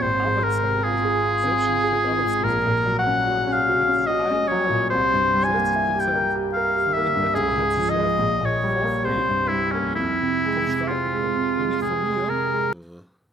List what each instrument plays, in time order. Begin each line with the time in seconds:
0.02 grand piano G#1, oboe C5
0.23 grand piano G#2
0.43 grand piano G#3, oboe A#4
0.64 grand piano C4
0.83 grand piano F4, oboe G#4
1.04 grand piano G#4
1.24 grand piano F4
1.43 grand piano C4
1.65 grand piano F4
1.83 grand piano G#4
2.04 grand piano C4
2.24 grand piano G#2
2.43 grand piano A#1, oboe A#4
2.66 grand piano A#2
2.86 grand piano F#3
2.99 oboe F#5
3.07 grand piano C#4
3.27 grand piano F#4
3.47 grand piano C#4
3.53 oboe F5
3.68 grand piano F#4
3.87 grand piano C#4
4.07 grand piano F#4, oboe D#5
4.30 grand piano C#4
4.48 grand piano F#3, oboe C#5
4.70 grand piano A#2
4.90 grand piano C2, oboe C5
5.13 grand piano G2
5.34 grand piano G3
5.44 oboe G#5
5.54 grand piano A#3
5.75 grand piano E4
5.95 grand piano G4
6.00 oboe G5
6.15 grand piano A#4
6.36 grand piano G4
6.53 grand piano A#4, oboe F5
6.76 grand piano G4
6.93 grand piano A#3, oboe E5
7.16 grand piano G2
7.34 grand piano C#2, oboe G#4
7.56 grand piano G#2
7.77 grand piano F3
7.89 oboe D#5
7.97 grand piano G#3
8.18 grand piano A#1
8.40 grand piano A#2
8.46 oboe C#5
8.63 grand piano G3
8.84 grand piano A#3
9.04 grand piano C2, oboe C5
9.29 grand piano G2
9.48 grand piano G3, oboe E4
9.72 grand piano A#3, oboe C#4
9.95 grand piano F2, oboe E4
10.22 grand piano C3
10.44 grand piano G#3
10.67 grand piano C3
10.88 grand piano C4, oboe F4
11.13 grand piano G#3
11.36 grand piano C3
11.59 grand piano G#3
11.81 grand piano C3, oboe G#4
12.06 grand piano G#3
12.29 grand piano C3, oboe A#4
12.52 grand piano G#3